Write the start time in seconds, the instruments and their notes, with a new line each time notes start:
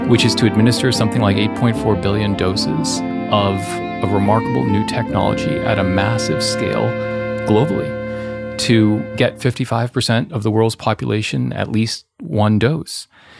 Already playing: felt piano C2 G2 G3 A#4 C5 E5, viola A#3, cello G4
0.00 felt piano C4, marimba C4, violin C4
0.18 felt piano G2 A5, cello E4, violin E4, marimba G4
0.38 felt piano G3, violin G4
0.56 marimba C4, cello D4, violin E4, felt piano A#4
0.76 felt piano C4, violin C4, marimba A#4
0.94 felt piano G2 G5, violin A#3, marimba G4
1.14 felt piano G3, marimba C4, violin C4
1.34 violin E4, marimba A#4, felt piano A#4
1.53 felt piano C4, marimba G4, violin G4
1.70 violin A3, cello C4, viola C4, marimba D4, felt piano E5
1.75 felt piano D2
1.93 felt piano F3, violin C4
2.14 violin D4, felt piano A4
2.33 felt piano C4, violin F4, marimba A4
2.54 felt piano A2 D5, marimba D4, violin D4
2.76 felt piano F3, marimba F4
2.96 violin F4, felt piano A4, marimba A4
3.17 felt piano C4, marimba D4
3.38 felt piano A2, marimba A4
3.60 felt piano F3
3.80 marimba D4, felt piano A4
4.02 felt piano C4, marimba C5
4.24 felt piano A2, marimba A4, violin A#4
4.45 felt piano F3, marimba D4
4.66 felt piano A4, violin A4, marimba C5
4.88 felt piano C4, marimba A4
5.08 felt piano D2 D5, cello A2, viola F4, violin C5
5.16 felt piano D3
5.23 felt piano F3
5.30 felt piano C4
5.37 felt piano A4
5.44 felt piano C5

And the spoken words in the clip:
which is to administer something like 8.4 billion doses of a remarkable new technology at a massive scale globally to get 55% of the world's population at least one dose.